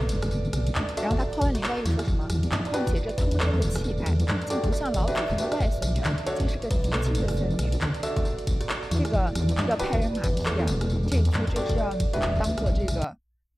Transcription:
Already playing: B1 D5
0.00 A4, tambourine
0.09 F#1, closed hi-hat, tambourine
0.22 cross-stick, closed hi-hat, tambourine
0.31 tambourine
0.45 tambourine
0.53 B1, cross-stick, closed hi-hat, tambourine
0.67 closed hi-hat, tambourine
0.75 D2, clap, tambourine
0.89 closed hi-hat, tambourine
0.97 D4 F#4 A4 E5, closed hi-hat, tambourine
1.11 A1 A4, kick, closed hi-hat, tambourine
1.19 F#4, tambourine
1.33 closed hi-hat, tambourine
1.41 B1, kick, closed hi-hat, tambourine
1.55 F#4, closed hi-hat, tambourine
1.63 clap, tambourine
1.77 tambourine
1.85 E2 E4, closed hi-hat, tambourine
1.99 cross-stick, closed hi-hat, tambourine
2.08 kick, tambourine
2.21 tambourine
2.30 E2, cross-stick, closed hi-hat, tambourine
2.43 closed hi-hat, tambourine
2.52 G2, clap, tambourine
2.65 closed hi-hat, tambourine
2.74 D4 F#4 G4 B4, closed hi-hat, tambourine
2.87 D2, kick, closed hi-hat, tambourine
2.96 tambourine
3.09 closed hi-hat, tambourine
3.18 E2 B4, kick, closed hi-hat, tambourine
3.31 closed hi-hat, tambourine
3.40 A4, clap, tambourine
3.54 A4, tambourine
3.62 E1, closed hi-hat, tambourine
3.76 cross-stick, closed hi-hat, tambourine
3.84 tambourine
3.98 tambourine
4.06 E2, cross-stick, closed hi-hat, tambourine
4.20 closed hi-hat, tambourine
4.28 G2, clap, tambourine
4.42 closed hi-hat, tambourine
4.50 D4 F#4 G4 A4 D5, closed hi-hat, tambourine
4.64 D2 A4, kick, closed hi-hat, tambourine
4.72 D5, tambourine
4.86 closed hi-hat, tambourine
4.94 E2, kick, closed hi-hat, tambourine
5.08 D4 F#4 G4 B4 E5, closed hi-hat, tambourine
5.16 clap, tambourine
5.30 E1, tambourine
5.38 D4 F#4 G4 B4, closed hi-hat, tambourine
5.52 cross-stick, closed hi-hat, tambourine
5.60 kick, tambourine
5.74 tambourine
5.82 B1, cross-stick, closed hi-hat, tambourine
5.96 closed hi-hat, tambourine
6.04 D2, clap, tambourine
6.18 closed hi-hat, tambourine
6.26 D4 F#4 A4 C#5, closed hi-hat, tambourine
6.40 A1, kick, closed hi-hat, tambourine
6.49 tambourine
6.62 closed hi-hat, tambourine
6.71 B1 B4, kick, closed hi-hat, tambourine
6.84 closed hi-hat, tambourine
6.93 A4, clap, tambourine
7.06 A4, tambourine
7.15 F#1, closed hi-hat, tambourine
7.28 cross-stick, closed hi-hat, tambourine
7.37 tambourine
7.50 tambourine
7.59 B1, cross-stick, closed hi-hat, tambourine
7.72 closed hi-hat, tambourine
7.81 D2, clap, tambourine
7.94 closed hi-hat, tambourine
8.03 D4 F#4 A4 E5, closed hi-hat, tambourine
8.16 A1 A4, kick, closed hi-hat, tambourine
8.25 F#4, tambourine
8.39 closed hi-hat, tambourine
8.47 B1, kick, closed hi-hat, tambourine
8.60 F#4, closed hi-hat, tambourine
8.69 clap, tambourine
8.83 tambourine
8.91 E2 E4, closed hi-hat, tambourine
9.05 cross-stick, closed hi-hat, tambourine
9.13 kick, tambourine
9.27 tambourine
9.35 E2, cross-stick, closed hi-hat, tambourine
9.49 closed hi-hat, tambourine
9.57 G2, clap, tambourine
9.71 closed hi-hat, tambourine
9.79 D4 F#4 G4 B4, closed hi-hat, tambourine
9.93 D2, kick, closed hi-hat, tambourine
10.02 tambourine
10.15 closed hi-hat, tambourine
10.24 E2 B4, kick, closed hi-hat, tambourine
10.37 closed hi-hat, tambourine
10.46 A4, clap, tambourine
10.59 A4, tambourine
10.68 E1, closed hi-hat, tambourine
10.81 cross-stick, closed hi-hat, tambourine
10.90 tambourine
11.03 tambourine
11.12 E2, cross-stick, closed hi-hat, tambourine
11.25 closed hi-hat, tambourine
11.34 G2, clap, tambourine
11.47 kick, closed hi-hat, tambourine
11.56 D4 F#4 G4 A4 D5, closed hi-hat, tambourine
11.69 D2 A4, kick, closed hi-hat, tambourine
11.78 D5, tambourine
11.91 closed hi-hat, tambourine
12.00 kick, closed hi-hat, tambourine
12.13 E1 D4 F#4 G4 B4 E5, closed hi-hat, tambourine
12.22 clap, tambourine
12.35 kick, tambourine
12.44 D2, closed hi-hat, tambourine
12.58 B1, cross-stick, closed hi-hat, tambourine
12.66 A5, kick, tambourine
12.80 tambourine
12.88 B1, cross-stick, closed hi-hat, tambourine

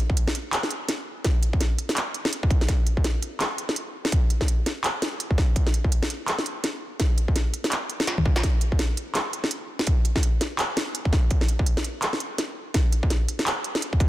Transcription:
0.10 kick
0.17 closed hi-hat
0.28 snare
0.35 closed hi-hat
0.53 clap, closed hi-hat
0.63 snare
0.71 closed hi-hat
0.89 snare, closed hi-hat
1.24 kick, snare, closed hi-hat
1.43 closed hi-hat
1.53 kick
1.61 snare, closed hi-hat
1.79 closed hi-hat
1.89 snare, open hi-hat
1.97 clap, closed hi-hat
2.14 closed hi-hat
2.25 snare
2.33 closed hi-hat
2.43 kick
2.51 kick, closed hi-hat
2.61 snare
2.68 kick, snare, closed hi-hat
2.87 closed hi-hat
2.97 kick
3.04 snare, closed hi-hat
3.22 closed hi-hat
3.40 clap, snare, closed hi-hat
3.58 closed hi-hat
3.69 snare
3.76 closed hi-hat
4.05 snare
4.12 kick, closed hi-hat
4.30 closed hi-hat
4.41 kick, snare
4.48 closed hi-hat
4.66 snare, closed hi-hat
4.84 clap, closed hi-hat
5.02 snare, closed hi-hat
5.20 closed hi-hat
5.31 kick
5.38 kick, snare
5.56 kick, closed hi-hat
5.67 snare
5.74 closed hi-hat
5.84 kick
5.92 closed hi-hat
6.03 snare
6.10 closed hi-hat
6.28 clap, closed hi-hat
6.38 snare
6.46 closed hi-hat
6.64 snare, closed hi-hat
7.00 kick, snare, closed hi-hat
7.18 closed hi-hat
7.28 kick
7.36 snare, closed hi-hat
7.54 closed hi-hat
7.64 snare, open hi-hat
7.72 clap, closed hi-hat
7.90 closed hi-hat
8.00 snare
8.07 snare, closed hi-hat
8.18 kick, high tom
8.26 kick
8.36 snare
8.43 kick, snare, closed hi-hat
8.61 closed hi-hat
8.72 kick
8.79 snare, closed hi-hat
8.97 closed hi-hat
9.15 clap, snare, closed hi-hat
9.33 closed hi-hat
9.44 snare
9.51 closed hi-hat
9.79 snare
9.87 kick, closed hi-hat
10.05 closed hi-hat
10.16 kick, snare
10.23 closed hi-hat
10.41 snare, closed hi-hat
10.59 clap, closed hi-hat
10.77 snare, closed hi-hat
10.95 closed hi-hat
11.05 kick
11.13 kick, snare
11.31 kick, closed hi-hat
11.41 snare
11.48 closed hi-hat
11.59 kick
11.66 closed hi-hat
11.77 snare
11.84 closed hi-hat
12.02 clap, closed hi-hat
12.13 snare
12.20 closed hi-hat
12.38 snare, closed hi-hat
12.74 kick, snare, closed hi-hat
12.92 closed hi-hat
13.03 kick
13.10 snare, closed hi-hat
13.29 closed hi-hat
13.39 snare, open hi-hat
13.47 clap, closed hi-hat
13.64 closed hi-hat
13.75 snare
13.82 closed hi-hat
13.93 kick
14.00 kick, closed hi-hat

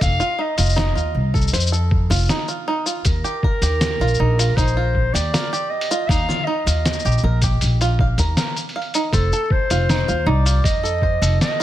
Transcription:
Already playing: A4
0.01 F1 F5, kick, open hi-hat, shaker
0.20 F4, shaker
0.39 D#4 D#5
0.58 F1 F4, open hi-hat, shaker
0.62 shaker
0.65 shaker
0.69 shaker
0.72 shaker
0.75 D#4, snare, open hi-hat, shaker
0.95 D#2 F4, shaker
1.15 C2
1.34 A4, kick, shaker
1.41 shaker
1.47 shaker
1.53 F2 C5, open hi-hat, shaker
1.60 shaker
1.67 shaker
1.72 A4, shaker
1.91 kick
2.10 F1 F4, kick, open hi-hat, shaker
2.13 shaker
2.16 shaker
2.18 shaker
2.20 shaker
2.22 shaker
2.25 shaker
2.27 snare, open hi-hat, shaker
2.30 D#4, shaker
2.48 F4, shaker
2.68 D#4
2.86 F4, shaker
3.05 D#2 A#4, kick, open hi-hat, shaker
3.24 G4, shaker
3.43 A#4, kick
3.62 D#2 G4, open hi-hat, shaker
3.81 snare, open hi-hat, shaker
3.99 A#1 F4, shaker
4.08 shaker
4.14 shaker
4.20 A#1 D#4
4.39 F4, open hi-hat, shaker
4.56 A#1 D#4 C5, kick, open hi-hat, shaker
4.67 shaker
4.77 F4
4.95 kick
5.13 D#2 G4 D5, open hi-hat, shaker
5.34 A#4, snare, open hi-hat, shaker
5.53 G4, shaker
5.70 D#5
5.81 open hi-hat
5.91 F4, shaker
6.08 D#2 D#4 F5, kick, open hi-hat, shaker
6.29 F4, snare, shaker
6.32 snare
6.34 snare
6.37 snare
6.39 snare
6.41 snare
6.43 D#5, snare
6.46 D#4, snare
6.66 D#2 F4, open hi-hat, shaker
6.86 snare, open hi-hat, shaker
6.93 shaker
6.99 shaker
7.05 A#1 G4, shaker
7.11 shaker
7.18 shaker
7.23 A#1 A#4
7.42 G4, kick, open hi-hat, shaker
7.61 A#1, open hi-hat, shaker
7.81 F4, open hi-hat, shaker
7.99 F5, kick
8.18 D#2 A#4, kick, open hi-hat, shaker
8.37 A#4, snare, open hi-hat, shaker
8.56 open hi-hat, shaker
8.69 open hi-hat
8.76 F5
8.82 open hi-hat
8.94 D#4, open hi-hat, shaker
9.13 F1 A4 C5, kick, open hi-hat, shaker
9.33 A4, shaker
9.50 C5, kick
9.70 F1 F4, open hi-hat, shaker
9.89 D#4, snare, open hi-hat, shaker
10.08 D#2 F4, shaker
10.26 C2 D#4 D5
10.46 F4, open hi-hat, shaker
10.64 F2 D#5, kick, open hi-hat, shaker
10.83 A4, shaker
11.02 C5, kick
11.22 F1 A4, open hi-hat, shaker
11.41 D#5, snare, open hi-hat, shaker

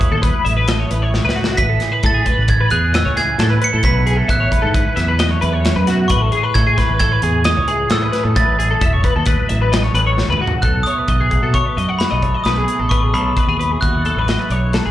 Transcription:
Already playing: A2 A3 E4 A4
0.00 F#3 B4, kick, closed hi-hat
0.11 D#2 A4
0.22 B4, kick, closed hi-hat
0.45 A1 A2 E5, closed hi-hat
0.57 B4
0.68 A3 D#5, snare, closed hi-hat
0.80 C#5
0.91 A1 E4 B4, closed hi-hat
1.02 C#5
1.13 A2 E4, snare
1.25 C#2 B4
1.29 snare
1.36 A3 F#4
1.44 snare
1.57 A1 A2 E4 B4 B6, kick, closed hi-hat
1.69 A4
1.80 C#4 G#4, snare, closed hi-hat
1.92 B4
2.03 A2 E4 A4 A6, kick, closed hi-hat
2.14 G#4
2.25 E3 B4, kick, closed hi-hat
2.38 A1
2.48 A4 G#6, kick, closed hi-hat
2.60 B4
2.70 E2 E3 G#4 F#6, closed hi-hat
2.94 C#4 D#5 E6, snare, closed hi-hat
3.05 C#2 C#5
3.16 E4 G#4 G#6, snare, closed hi-hat
3.39 A2 C#4 A4, snare, closed hi-hat
3.50 E4 B4
3.61 C#4 B4 C#7, closed hi-hat
3.73 A2 A4
3.83 B1 B2 E3 A3 E4 B4 B6, kick, closed hi-hat
3.88 F#4
4.06 A3 G#4, closed hi-hat
4.17 A4
4.28 A1 E4 E5 F#6, kick, closed hi-hat
4.40 C#5
4.51 E3 B4, kick, closed hi-hat
4.62 G#2 A4
4.74 B4, kick, closed hi-hat
4.96 E2 F#2 E5, snare, closed hi-hat
5.08 B4
5.19 A3 D#5, snare, closed hi-hat
5.31 C#5
5.41 E2 E4 B4, closed hi-hat
5.53 C#5
5.65 C#3, snare, closed hi-hat
5.76 F#2 B4
5.87 B2 F#4, snare, closed hi-hat
6.08 A1 A2 B4 C#6, kick, closed hi-hat
6.13 E4
6.21 A4
6.32 C#4 G#4, closed hi-hat
6.43 B4
6.54 A2 E4 A4 G#6, kick, snare, closed hi-hat
6.67 G#4
6.77 E3 B4, kick, snare, closed hi-hat
6.89 A1
7.00 A4 G#6, kick, snare, closed hi-hat
7.12 B4
7.22 E2 E3 G#4, closed hi-hat
7.44 C#4 D#5 D#6, snare, closed hi-hat
7.57 C#2 C#5
7.68 E4 G#4, closed hi-hat
7.90 A2 E4 A4 E6, snare, closed hi-hat
8.02 B4
8.12 C#4 B4, snare, closed hi-hat
8.24 A2 A4
8.35 A1 A2 F#3 A3 E4 A4 B4 A6, kick, closed hi-hat
8.59 A3 G#4, closed hi-hat
8.71 A4
8.81 E1 E4 E5, kick, closed hi-hat
8.93 C#5
9.03 F#3 B4, kick, closed hi-hat
9.16 D#2 A4
9.26 B4, kick, snare, closed hi-hat
9.48 A1 A2 E5, closed hi-hat
9.62 B4
9.72 A3 D#5, snare, closed hi-hat
9.83 C#5
9.94 A1 C#4 B4, closed hi-hat
10.06 E4 C#5
10.17 G#2, snare
10.28 C#2 B4
10.32 mid tom
10.40 A2 F#4
10.47 floor tom
10.62 B1 B2 A4 F#6, kick, closed hi-hat
10.83 A3 C#5 D#6, closed hi-hat
10.98 B4
11.08 B1 D#4 D#5, kick, closed hi-hat
11.20 G#4
11.30 F#3 A3, kick, closed hi-hat
11.42 B2 A4
11.53 A4 C#5 C#6, kick, closed hi-hat
11.66 B4
11.75 F#2 A3 D#5, closed hi-hat
11.89 F#5
11.99 F#4 B5, snare, closed hi-hat
12.10 B1 A4 D#5
12.21 D#4 C#5, kick, closed hi-hat
12.35 D#5
12.44 B1 B2 A4 B4 D#6, snare, closed hi-hat
12.58 G#4
12.68 A3, closed hi-hat
12.79 A1 A4
12.89 B2 A4 B4 C#6, kick, closed hi-hat
13.03 G#4
13.13 B1 A3 A4 B5, closed hi-hat
13.36 D#4 B4, kick, closed hi-hat
13.47 D#2 G#4
13.59 F#3 A3 B4, closed hi-hat
13.72 G#4
13.81 D#2 F#4 F#6, kick, closed hi-hat
13.95 A4
14.05 F#2 A3 A4, closed hi-hat
14.16 A1 B4
14.27 F#4 D#5, snare, closed hi-hat
14.39 A4 B4
14.50 B1 D#4 C#5, closed hi-hat
14.73 C#3 A4, snare, closed hi-hat
14.85 G#1 G#4

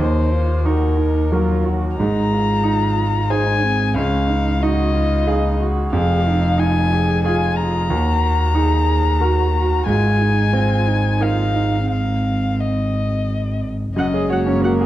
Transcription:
Already playing: D#4
0.00 D#2 C5
0.33 F4
0.65 D#4 F#4 A#4
0.97 D#4
1.32 F#3 F4 A#4
1.65 F#4
1.97 G#1 G#2 D#4 A#5
2.33 F4
2.64 D#4
3.30 D#4 G#4 C5 G#5
3.63 C4
3.95 C#2 C#4 F5
4.27 D#4
4.61 D#4 F#4 D#5
4.94 F4
5.27 D#4 G#4 F5
5.62 F#4
5.93 F1 F2 G#4 F5
6.28 D#4
6.58 D#4 F4 G#5
6.95 G#4
7.25 F4 G#4 G#5
7.57 A#5
7.90 D#2 F#4
8.55 D#4 G#4
9.21 F#4 A#4
9.55 F#4
9.86 G#1 G#2 F4 G#5
10.21 D#4
10.52 C4 F4
10.88 D#4
11.21 D#4 F4 A#4 F5
11.55 D#4
11.91 C4 F5
12.60 D#5
13.95 F#1 F#2 G#3 F#4 A#4 D#5 F#5
14.14 G#4 C#5
14.29 A#3 F#4 C#5 F#5
14.47 C#4 C#5
14.62 F#4 A#4 F#5
14.81 G#4 F#5

